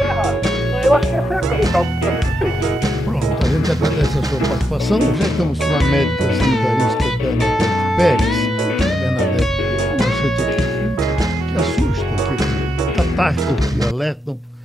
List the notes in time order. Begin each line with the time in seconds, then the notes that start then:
Already playing: F#1 C#5
0.03 F#3 A#3 E4 G#4
0.23 F#3 A#3 E4 G#4 A#4 C#5, closed hi-hat
0.42 A#1 F#3 A#3 E4 G#4 C#5, snare, closed hi-hat
0.82 E4 G#4 A#4 C#5, muted clean electric guitar stroke, closed hi-hat
0.92 F#3 A#3 E4 G#4
1.02 B1 F#3 A#3 E4 G#4, kick, closed hi-hat
1.42 C#2 E4 G#4 A#4 C#5 F#5, closed hi-hat
1.52 F#3 A#3 E4 G#4
1.62 E2 A5, kick, snare, closed hi-hat
1.85 F#5
2.01 F#3 A#3 E4 G#4 A#4 D#5 F#5, closed hi-hat
2.12 F#3 A#3 E4 G#4
2.22 F#1 A5, kick, closed hi-hat
2.41 F#3 A#3 E4 G#4 F#5
2.60 F#3 A#3 E4 G#4 A#4 D#5 F#5, closed hi-hat
2.81 C#2 F#3 A#3 E4 G#4, snare, closed hi-hat
3.21 E4 G#4 A#4 D#5, muted clean electric guitar stroke, closed hi-hat
3.31 F#3 A#3 E4 G#4
3.40 E2 F#3 A#3 E4 G#4, kick, snare
3.63 snare
3.81 E4 G#4 A#4 C#5, snare
3.90 F#3 A#3 E4 G#4
4.01 C#2 G#5, kick, snare
4.23 snare
4.40 C#2 F#3 A#3 E4 G#4 A#4 E5, snare
4.50 F#3 A#3 E4 G#4
4.61 B1, kick, closed hi-hat
4.80 B3 D#4 A4 C#5
5.00 B3 D#4 F#4 A4 C#5, closed hi-hat
5.20 D#2 B3 D#4 A4 C#5, snare, closed hi-hat
5.59 D#4 F#4 A4 C#5, muted clean electric guitar stroke, closed hi-hat
5.70 B3 D#4 A4 C#5
5.80 E2 B3 D#4 A4 B4 C#5, kick, closed hi-hat
6.19 F#2 D#4 F#4 A4 C#5, closed hi-hat
6.29 B3 D#4 A4 C#5
6.40 A2 A4, kick, snare, closed hi-hat
6.79 B3 D#4 F#4 A4 B4 C#5, closed hi-hat
6.89 B3 D#4 A4 C#5
7.00 B1 B4, kick, closed hi-hat
7.20 B3 D#4 A4 C#5
7.39 B3 D#4 F#4 A4 C#5 D#5, closed hi-hat
7.59 F#2 B3 D#4 A4 C#5, snare, closed hi-hat
7.99 D#4 F#4 A4 C#5, muted clean electric guitar stroke, closed hi-hat
8.10 B3 D#4 A4 C#5
8.19 A2 B3 D#4 A4 B4 C#5, kick, snare, closed hi-hat
8.58 D#4 F#4 A4 C#5, closed hi-hat
8.70 B3 D#4 A4 C#5
8.79 F#2 D#5, kick, snare, closed hi-hat
9.18 F#2 B3 D#4 F#4 A4 C#5 D#5, closed hi-hat
9.28 B3 D#4 A4 C#5
9.38 F#1 C#5, kick, closed hi-hat
9.58 F#3 A#3 E4 G#4
9.78 F#3 A#3 E4 G#4 A#4 C#5, closed hi-hat
9.98 A#1 F#3 A#3 E4 G#4 C#5, snare, closed hi-hat
10.38 E4 G#4 A#4 D#5, muted clean electric guitar stroke, closed hi-hat
10.48 F#3 A#3 E4 G#4
10.58 B1 F#3 A#3 E4 G#4, kick, snare, closed hi-hat
10.97 C#2 E4 G#4 A#4 D#5, snare, closed hi-hat
11.08 F#3 A#3 E4 G#4
11.18 E2, kick, snare, closed hi-hat
11.41 F#4
11.58 F#3 A#3 E4 G#4 A#4 C#5, snare, closed hi-hat
11.62 G#4
11.67 F#3 A#3 E4 G#4
11.78 F#1 A#4, kick, closed hi-hat
11.97 F#3 A#3 E4 G#4
12.02 F#4
12.17 F#3 A#3 E4 G#4 A#4 C#5, closed hi-hat
12.37 C#2 F#3 A#3 E4 G#4, snare, closed hi-hat
12.78 E4 G#4 A#4 C#5, muted clean electric guitar stroke, closed hi-hat
12.87 F#3 A#3 E4 G#4
12.97 E2 F#3 A#3 E4 G#4, kick, snare, closed hi-hat
13.37 E4 G#4 A#4 E5, snare, closed hi-hat
13.47 F#3 A#3 E4 G#4
13.58 C#2, kick, snare
13.80 snare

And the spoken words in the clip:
é errado. Então, eu acho que esse é o cálculo que está sendo feito. Pronto, a gente agradece a sua participação. Já estamos com a médica sanitarista Bernadette Pérez. Doutora Bernadette, tem uma manchete aqui que, que assusta, que aqui, ó, catástrofe, alertam